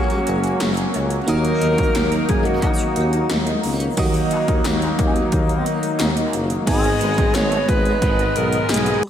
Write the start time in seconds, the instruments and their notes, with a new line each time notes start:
Already playing: analog synth pad F#3 A#3 C#4, fm electric piano A#3 C#4 F#4 C#5, alto saxophone F#4
0.10 closed hi-hat
0.27 tuba F#1, closed hi-hat
0.44 closed hi-hat
0.60 tuba F#1, snare, clap, closed hi-hat
0.77 closed hi-hat
0.94 tuba C#2, closed hi-hat
1.10 closed hi-hat
1.27 tuba D#2, fm electric piano D#3 A#3 D#4 F#4 D#5, analog synth pad A#3 D#4, alto saxophone A#4, closed hi-hat
1.45 closed hi-hat
1.61 tuba D#2, closed hi-hat
1.78 kick, closed hi-hat
1.95 tuba D#2, snare, clap, closed hi-hat
2.12 closed hi-hat
2.28 tuba F#2, alto saxophone G#4, kick, closed hi-hat
2.45 alto saxophone F#4, closed hi-hat
2.62 alto saxophone F#4, kick, closed hi-hat
2.79 closed hi-hat
2.96 tuba D#2, closed hi-hat
3.13 closed hi-hat
3.30 tuba D#2, snare, clap, closed hi-hat
3.47 closed hi-hat
3.63 tuba C#2, open hi-hat
3.80 closed hi-hat
3.97 tuba D#2, fm electric piano D#3 A#3 D#4 F#4 D#5, analog synth pad F#3 A#3 D#4, kick, closed hi-hat, crash
4.14 closed hi-hat
4.31 closed hi-hat
4.48 tuba D#2, kick, closed hi-hat
4.65 tuba D#2, snare, clap, closed hi-hat, tambourine
4.82 closed hi-hat
4.99 tuba D#2, kick, closed hi-hat
5.16 closed hi-hat
5.32 tuba D#2, kick, closed hi-hat
5.49 closed hi-hat
5.66 closed hi-hat
5.83 closed hi-hat
5.99 tuba D#2, snare, clap, closed hi-hat, tambourine
6.17 closed hi-hat
6.33 tuba F#1, closed hi-hat
6.50 closed hi-hat
6.67 tuba G#1, overdriven electric guitar G#2 D#3 G#3, fm electric piano G#2 B3 D#4 G#4, analog synth pad G#3 B3 D#5, alto saxophone G#4, kick, closed hi-hat, crash
6.84 closed hi-hat
7.01 tuba G#1, overdriven electric guitar D#3 G#3, closed hi-hat
7.18 kick, closed hi-hat
7.34 tuba G#1, alto saxophone C#5, snare, clap, closed hi-hat, tambourine
7.52 closed hi-hat
7.68 tuba G#1, alto saxophone B4, kick, closed hi-hat
7.85 closed hi-hat
8.02 tuba G#1, overdriven electric guitar G#2 D#3 G#3, kick, closed hi-hat
8.19 closed hi-hat
8.36 tuba B1, alto saxophone A#4, closed hi-hat
8.53 closed hi-hat
8.69 tuba B1, overdriven electric guitar G#2 D#3 G#3, alto saxophone G#4, snare, clap, closed hi-hat, tambourine
8.86 closed hi-hat